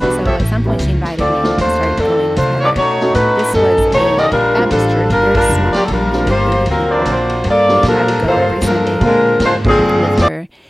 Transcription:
Already playing: G3 D4 F#4 B4
0.00 B1 E3 G3 B3 D4 F#4, kick, hi-hat pedal, ride
0.25 G4 A4 C#5 E5, kick, ride
0.39 A1 A2 G3 C#4 E4, kick, ride
0.66 G3 B3 C#4 E4
0.79 C#2 A2 G3 C#4 E4, kick, hi-hat pedal, ride
1.04 muted upright bass stroke, snare
1.18 D2 D3 A3 C4 F4 A4 D5, kick, ride
1.22 F4
1.43 A3 C4 D4 F4, snare
1.58 D#2 D3 A3 C4 D4 F4 C5, kick, hi-hat pedal, ride
1.83 ride
1.97 F2 D3 F3 A3 C4 D4 F4 A4, kick, ride
2.36 C3 D3 A3 C4 D4 F4 C5, kick, hi-hat pedal, ride
2.61 C4 D#4 F4 A4 B4 C#5
2.65 A4 D5
2.75 B2 A3 C#4 D#4 F#4 C#5, kick, ride
3.01 A3 C#4 D#4 F#4, snare
3.14 A2 B2 A3 C#4 D#4 F#4 B4, kick, hi-hat pedal, ride
3.39 ride
3.53 F#2 B2 F#3 A3 C#4 D#4 A4, kick, snare
3.78 kick, ride
3.92 B1 B2 A3 C#4 D#4 F#4 C#5, kick, hi-hat pedal, ride
4.17 C#4 F4 F#4 G4 A4 A#4 D5 D#5, snare
4.31 A#1 A#2 G3 D4 F4 A#4, kick, ride
4.58 G3 C4 D4 F4
4.70 A1 A#2 G3 D4 F4 A4, kick, hi-hat pedal, ride
5.09 G1 A#2 G3 D4 F4 A#4, kick, ride
5.35 G3 D4 F4 A#4, kick, ride
5.49 F1 A#2 G3 D4 F4, hi-hat pedal
5.73 F3 A#3 D4 F4 G4 A#4 D5, muted upright bass stroke, snare, ride
5.85 A#1 A#2 A4, kick, ride
5.89 G3 D4 F4 A#4
5.93 G3 D4 F4
6.13 G3 C4 D4 F4, snare
6.27 G1 A#2 G3 D4 F4 G4 C5, kick, hi-hat pedal, ride
6.31 A#3 F4
6.52 ride
6.66 D2 D3 A#3 C4 F#4, kick, ride
6.71 F#3 C4 F4 A#4
6.90 D4 A#4 C5 D5
7.04 A#1 D3 A#3 A#4, kick, hi-hat pedal, ride
7.08 A#3 C4 F#4 C5
7.12 F4
7.30 ride
7.44 G2 G3 A#3 F4 A4, kick, ride
7.50 A#3 F4 A4 D5
7.69 F3 G3 A#3 D4 F4, snare
7.83 A#2 G3 A#3 F4 A4, kick, snare, hi-hat pedal, ride
7.88 F3 D4 A4 A#4
8.08 ride
8.23 A2 G3 A#3 F4 A4, kick
8.28 A#3 F4 A4 C5
8.36 G2
8.49 F2
8.62 G2 G3 A#3 F4 A4, kick, snare, hi-hat pedal, ride
8.66 F3 D4 A4 A#4
8.87 ride
9.00 A#2 D3 G#3 A#3 C4 D4 F4, kick, ride
9.05 G#3 D4 F4 A#4
9.39 G#2 A#2 G#3 C4 D4, kick, snare, hi-hat pedal, ride
9.45 G#3 D4 F4 C5
9.64 D3 A#3 C4 F4 G#4, kick, crash
9.68 F3 C4 D4 G#4
9.79 G2 A#2 G#3 C4 D4
10.17 F2 A#2 G#3 C4 D4 G#4, kick, snare, hi-hat pedal, ride
10.21 C4 F4 D5

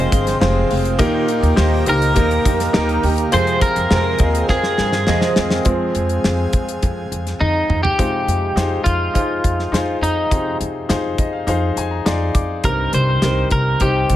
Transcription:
Already playing: C3 F3 G#3 C4 F4 G#4 A#4 C5 D#5 G5 C6
0.12 G1 F3 G#3 C4 F4, kick, closed hi-hat
0.27 snare, closed hi-hat
0.40 F1 F2 C3 F3 G#3 C4 F4 G#4 C5, snare
0.70 F1 F3 G#3 C4 F4, open hi-hat
0.85 closed hi-hat
0.98 D#2 A#2 D#3 A#3 D#4 G4 A#4 D#5 A#5, kick, closed hi-hat
1.28 A#3 D#4 G4, closed hi-hat
1.42 D#2, closed hi-hat
1.56 D#2 D#3 A#3 D#4 G4 C5, snare
1.86 C#2 A#3 D#4 G4 A#4 C5, closed hi-hat
2.02 closed hi-hat
2.14 D#2 D#3 A#3 D#4 G4 A#4, kick, closed hi-hat
2.18 G4
2.31 closed hi-hat
2.45 F2 A#3 D#4 G4, kick, closed hi-hat
2.60 snare, closed hi-hat
2.73 D#2 D#3 A#3 D#4 G4 A#4, snare
2.77 G4
2.89 closed hi-hat
3.03 D#2 A#3 D#4 G4, open hi-hat
3.18 closed hi-hat
3.32 F2 C3 F3 G#3 C4 F4 G#4 C5 F5 C6, closed hi-hat
3.47 closed hi-hat
3.61 F3 G#3 C4 G#4 A#4, kick, closed hi-hat
3.76 F2, closed hi-hat
3.91 F2 C3 F3 G#3 C4 F4 G#4 A#4, snare
4.19 D#2 F3 G#3 C4 F4 G#4 D#5, kick, closed hi-hat
4.35 closed hi-hat
4.48 F2 F3 G#3 C4 F4 G#4 A#4, kick, snare
4.63 snare
4.78 G2 F3 G#3 C4 G#4, snare
4.92 snare
5.07 F2 C3 F3 G#3 C4 F4 G#4 D#5, snare
5.21 snare
5.36 F2 F3 G#3 C4 G#4, snare
5.50 snare
5.65 F2 F3 G#3 C4 G#4 F5 G#5, kick, closed hi-hat
5.95 F2, closed hi-hat
6.09 closed hi-hat
6.24 F2, snare
6.53 F2, kick, closed hi-hat
6.69 closed hi-hat
6.82 F2, kick, closed hi-hat
7.11 F2, closed hi-hat
7.27 snare, closed hi-hat
7.41 F2 D#4, high tom
7.69 F2, mid tom
7.83 G4, floor tom
7.99 F2 C3 G#3 D#4 F4 C5, kick, closed hi-hat
8.27 F2, closed hi-hat
8.56 F2 D#4 F4 G#4 C5, snare, closed hi-hat
8.84 F2 F4, kick, closed hi-hat
9.14 F2 D#4 F4 G#4 C5, kick, closed hi-hat
9.44 F2, kick, closed hi-hat
9.59 snare
9.72 F2 D#4 F4 G#4 C5, snare, closed hi-hat
10.01 F2 D#4, closed hi-hat
10.31 F2 C3 D#4 F4 G#4 C5, kick, closed hi-hat
10.60 F2, closed hi-hat
10.89 F2 D#4 F4 G#4 C5, snare, closed hi-hat
11.18 F2 D#5, kick, closed hi-hat
11.33 F5
11.47 F2 D#4 F4 G#4 C5 F5, closed hi-hat
11.76 F2 G#5, closed hi-hat
11.91 A#5
12.06 F2 D#4 F4 G#4 D5 C6, snare, closed hi-hat
12.34 F2 D6, kick, closed hi-hat
12.64 C2 G2 C4 D#4 G4 A#4, kick, closed hi-hat
12.93 C2 C5, closed hi-hat
13.22 C2 C4 D#4 G4 A#4, snare, closed hi-hat
13.51 C2 A#4, kick, closed hi-hat
13.80 C2 C4 D#4 G4 C5, kick, closed hi-hat
14.09 C2, kick, closed hi-hat

